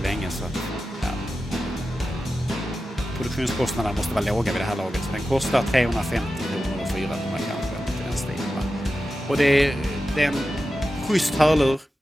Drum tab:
HH |x-x-x-x-x-x-x-x-|x-x-x-x-x-x-x-x-|x-x-x-x-x-x-x-x-|x-x-x-x-x-x-x-x-|
SD |----o--o----o---|----o-------o---|----o-------o---|----o-------o---|
BD |o-------o-------|o-------o-------|o-------o-----o-|o-o---o-o-----o-|

HH |x-x-x-x-x-x-x-x-|x-x-x-x-x-x-x-x-|
SD |----o-------o---|----o-------o---|
BD |o-o---o-o-----o-|o-o---o-o-----o-|